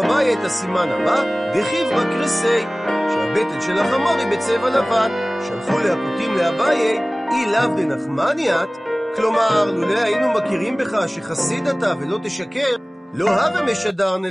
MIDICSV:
0, 0, Header, 1, 3, 480
1, 0, Start_track
1, 0, Key_signature, -3, "minor"
1, 0, Tempo, 630915
1, 20, Time_signature, 6, 3, 24, 8
1, 10579, End_track
2, 0, Start_track
2, 0, Title_t, "Horn section"
2, 0, Program_c, 0, 61
2, 264, Note_on_c, 0, 68, 85
2, 485, Note_off_c, 0, 68, 0
2, 499, Note_on_c, 0, 72, 94
2, 508, Note_on_c, 0, 65, 72
2, 509, Note_on_c, 0, 63, 71
2, 1193, Note_off_c, 0, 63, 0
2, 1193, Note_off_c, 0, 65, 0
2, 1215, Note_off_c, 0, 72, 0
2, 1224, Note_on_c, 0, 72, 93
2, 1445, Note_off_c, 0, 72, 0
2, 1468, Note_on_c, 0, 74, 110
2, 1472, Note_on_c, 0, 67, 84
2, 1473, Note_on_c, 0, 68, 79
2, 1943, Note_off_c, 0, 74, 0
2, 1951, Note_on_c, 0, 72, 92
2, 2154, Note_off_c, 0, 67, 0
2, 2155, Note_off_c, 0, 68, 0
2, 2185, Note_off_c, 0, 72, 0
2, 2187, Note_on_c, 0, 70, 96
2, 2191, Note_on_c, 0, 63, 73
2, 2194, Note_on_c, 0, 67, 70
2, 2662, Note_off_c, 0, 70, 0
2, 2674, Note_on_c, 0, 70, 94
2, 2873, Note_off_c, 0, 63, 0
2, 2875, Note_off_c, 0, 67, 0
2, 2889, Note_off_c, 0, 70, 0
2, 2912, Note_on_c, 0, 62, 77
2, 2913, Note_on_c, 0, 70, 96
2, 2915, Note_on_c, 0, 65, 74
2, 3354, Note_off_c, 0, 70, 0
2, 3380, Note_on_c, 0, 72, 88
2, 3593, Note_off_c, 0, 62, 0
2, 3595, Note_off_c, 0, 65, 0
2, 3602, Note_off_c, 0, 72, 0
2, 3629, Note_on_c, 0, 62, 63
2, 3631, Note_on_c, 0, 65, 72
2, 3632, Note_on_c, 0, 71, 82
2, 3856, Note_off_c, 0, 71, 0
2, 3865, Note_on_c, 0, 71, 86
2, 4117, Note_off_c, 0, 71, 0
2, 4312, Note_off_c, 0, 62, 0
2, 4313, Note_off_c, 0, 65, 0
2, 4338, Note_on_c, 0, 67, 68
2, 4340, Note_on_c, 0, 63, 65
2, 4351, Note_on_c, 0, 72, 101
2, 5505, Note_off_c, 0, 67, 0
2, 5507, Note_off_c, 0, 63, 0
2, 5512, Note_off_c, 0, 72, 0
2, 10579, End_track
3, 0, Start_track
3, 0, Title_t, "Grand piano"
3, 0, Program_c, 1, 0
3, 0, Control_c, 1, 64, 127
3, 15, Note_on_c, 1, 58, 84
3, 19, Note_on_c, 1, 63, 86
3, 25, Note_on_c, 1, 32, 67
3, 26, Note_on_c, 1, 65, 82
3, 28, Control_c, 1, 64, 0
3, 28, Note_on_c, 1, 44, 70
3, 35, Note_on_c, 1, 68, 85
3, 39, Note_on_c, 1, 72, 100
3, 146, Control_c, 1, 64, 127
3, 617, Note_off_c, 1, 58, 0
3, 619, Note_off_c, 1, 63, 0
3, 623, Note_off_c, 1, 65, 0
3, 627, Note_off_c, 1, 68, 0
3, 629, Note_off_c, 1, 72, 0
3, 731, Note_on_c, 1, 58, 55
3, 738, Note_on_c, 1, 63, 58
3, 746, Note_on_c, 1, 65, 52
3, 749, Note_on_c, 1, 68, 56
3, 757, Note_on_c, 1, 75, 66
3, 1335, Note_off_c, 1, 58, 0
3, 1339, Note_off_c, 1, 63, 0
3, 1342, Note_off_c, 1, 65, 0
3, 1344, Note_off_c, 1, 68, 0
3, 1348, Note_off_c, 1, 75, 0
3, 1431, Note_off_c, 1, 32, 0
3, 1432, Note_off_c, 1, 44, 0
3, 1450, Note_on_c, 1, 56, 79
3, 1455, Note_on_c, 1, 63, 66
3, 1460, Note_on_c, 1, 41, 62
3, 1461, Note_on_c, 1, 29, 60
3, 1463, Note_on_c, 1, 65, 71
3, 1468, Note_on_c, 1, 79, 72
3, 1470, Control_c, 1, 64, 0
3, 1475, Note_on_c, 1, 70, 84
3, 1605, Control_c, 1, 64, 127
3, 2054, Note_off_c, 1, 56, 0
3, 2057, Note_off_c, 1, 63, 0
3, 2061, Note_off_c, 1, 65, 0
3, 2063, Note_off_c, 1, 79, 0
3, 2067, Note_off_c, 1, 70, 0
3, 2163, Note_on_c, 1, 56, 63
3, 2169, Note_on_c, 1, 63, 55
3, 2176, Note_on_c, 1, 65, 61
3, 2182, Note_on_c, 1, 67, 56
3, 2187, Note_on_c, 1, 72, 70
3, 2770, Note_off_c, 1, 56, 0
3, 2773, Note_off_c, 1, 63, 0
3, 2777, Note_off_c, 1, 65, 0
3, 2780, Note_off_c, 1, 67, 0
3, 2782, Note_off_c, 1, 72, 0
3, 2867, Note_off_c, 1, 41, 0
3, 2868, Note_off_c, 1, 29, 0
3, 2886, Note_on_c, 1, 60, 81
3, 2895, Note_on_c, 1, 62, 72
3, 2897, Note_on_c, 1, 31, 62
3, 2900, Note_on_c, 1, 43, 59
3, 2902, Note_on_c, 1, 65, 74
3, 2906, Note_on_c, 1, 67, 74
3, 2908, Control_c, 1, 64, 0
3, 2913, Note_on_c, 1, 74, 89
3, 3032, Control_c, 1, 64, 127
3, 3491, Note_off_c, 1, 60, 0
3, 3496, Note_off_c, 1, 62, 0
3, 3500, Note_off_c, 1, 65, 0
3, 3501, Note_off_c, 1, 67, 0
3, 3505, Note_off_c, 1, 74, 0
3, 3586, Note_off_c, 1, 31, 0
3, 3588, Note_off_c, 1, 43, 0
3, 3601, Note_on_c, 1, 59, 63
3, 3611, Note_on_c, 1, 65, 54
3, 3614, Note_on_c, 1, 31, 56
3, 3615, Note_on_c, 1, 67, 60
3, 3616, Note_on_c, 1, 43, 60
3, 3621, Note_on_c, 1, 68, 54
3, 3628, Control_c, 1, 64, 0
3, 3630, Note_on_c, 1, 74, 67
3, 3740, Control_c, 1, 64, 127
3, 4209, Note_off_c, 1, 59, 0
3, 4214, Note_off_c, 1, 65, 0
3, 4216, Note_off_c, 1, 67, 0
3, 4219, Note_off_c, 1, 68, 0
3, 4223, Note_off_c, 1, 74, 0
3, 4304, Note_off_c, 1, 31, 0
3, 4305, Note_off_c, 1, 43, 0
3, 4317, Note_on_c, 1, 60, 81
3, 4324, Note_on_c, 1, 63, 69
3, 4330, Note_on_c, 1, 67, 67
3, 4332, Note_on_c, 1, 36, 65
3, 4334, Note_on_c, 1, 48, 57
3, 4339, Note_on_c, 1, 70, 74
3, 4345, Note_on_c, 1, 74, 83
3, 4346, Control_c, 1, 64, 0
3, 4477, Control_c, 1, 64, 127
3, 4926, Note_off_c, 1, 60, 0
3, 4930, Note_off_c, 1, 63, 0
3, 4933, Note_off_c, 1, 67, 0
3, 4937, Note_off_c, 1, 70, 0
3, 4940, Note_off_c, 1, 74, 0
3, 5049, Note_on_c, 1, 60, 74
3, 5052, Note_on_c, 1, 63, 67
3, 5060, Note_on_c, 1, 67, 61
3, 5064, Note_on_c, 1, 70, 64
3, 5071, Note_on_c, 1, 77, 80
3, 5286, Note_off_c, 1, 77, 0
3, 5297, Note_on_c, 1, 77, 60
3, 5408, Note_off_c, 1, 77, 0
3, 5417, Note_on_c, 1, 79, 56
3, 5528, Note_off_c, 1, 79, 0
3, 5535, Note_on_c, 1, 82, 60
3, 5652, Note_off_c, 1, 60, 0
3, 5654, Note_off_c, 1, 63, 0
3, 5658, Note_off_c, 1, 67, 0
3, 5659, Note_off_c, 1, 70, 0
3, 5742, Note_off_c, 1, 36, 0
3, 5743, Note_off_c, 1, 48, 0
3, 5758, Note_off_c, 1, 82, 0
3, 5766, Note_on_c, 1, 48, 51
3, 5773, Note_on_c, 1, 58, 42
3, 5776, Note_on_c, 1, 63, 58
3, 5785, Control_c, 1, 64, 0
3, 5925, Control_c, 1, 64, 127
3, 6442, Note_on_c, 1, 71, 62
3, 6459, Note_off_c, 1, 48, 0
3, 6463, Note_off_c, 1, 58, 0
3, 6465, Note_off_c, 1, 63, 0
3, 6495, Note_off_c, 1, 71, 0
3, 6496, Note_on_c, 1, 72, 72
3, 6738, Note_on_c, 1, 70, 71
3, 6742, Note_off_c, 1, 72, 0
3, 6983, Note_off_c, 1, 70, 0
3, 6983, Note_on_c, 1, 72, 71
3, 7091, Note_off_c, 1, 72, 0
3, 7104, Note_on_c, 1, 74, 81
3, 7220, Note_on_c, 1, 48, 49
3, 7222, Note_off_c, 1, 74, 0
3, 7223, Control_c, 1, 64, 0
3, 7226, Note_on_c, 1, 70, 84
3, 7227, Note_on_c, 1, 56, 50
3, 7231, Note_on_c, 1, 63, 60
3, 7343, Control_c, 1, 64, 127
3, 7467, Note_off_c, 1, 70, 0
3, 7473, Note_on_c, 1, 72, 82
3, 7702, Note_on_c, 1, 75, 82
3, 7710, Note_off_c, 1, 72, 0
3, 7906, Note_off_c, 1, 48, 0
3, 7910, Note_off_c, 1, 56, 0
3, 7912, Note_off_c, 1, 63, 0
3, 7922, Note_off_c, 1, 75, 0
3, 7933, Note_on_c, 1, 45, 46
3, 7937, Note_on_c, 1, 55, 45
3, 7943, Note_on_c, 1, 61, 49
3, 7944, Control_c, 1, 64, 0
3, 8074, Control_c, 1, 64, 127
3, 8623, Note_off_c, 1, 45, 0
3, 8625, Note_off_c, 1, 55, 0
3, 8628, Note_off_c, 1, 61, 0
3, 8655, Note_on_c, 1, 50, 53
3, 8659, Note_on_c, 1, 53, 45
3, 8660, Note_on_c, 1, 60, 57
3, 8662, Control_c, 1, 64, 0
3, 8786, Control_c, 1, 64, 127
3, 10064, Note_off_c, 1, 50, 0
3, 10066, Note_off_c, 1, 53, 0
3, 10067, Note_off_c, 1, 60, 0
3, 10090, Note_on_c, 1, 43, 54
3, 10095, Note_on_c, 1, 53, 49
3, 10096, Note_on_c, 1, 77, 97
3, 10098, Note_on_c, 1, 59, 54
3, 10105, Control_c, 1, 64, 0
3, 10239, Control_c, 1, 64, 127
3, 10331, Note_on_c, 1, 74, 86
3, 10342, Note_off_c, 1, 77, 0
3, 10385, Note_off_c, 1, 74, 0
3, 10411, Note_off_c, 1, 43, 0
3, 10414, Note_off_c, 1, 53, 0
3, 10415, Note_off_c, 1, 59, 0
3, 10579, End_track
0, 0, End_of_file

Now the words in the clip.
אביי את הסימן הבא, דחיברה קרסי, שהבטן של החמור היא בצבע לבן. שלחו להכותים לאביי, אי לאו דנחמניית, כלומר, לולא היינו מכירים בך שחסיד אתה ולא תשקר, לא הווה משדרנה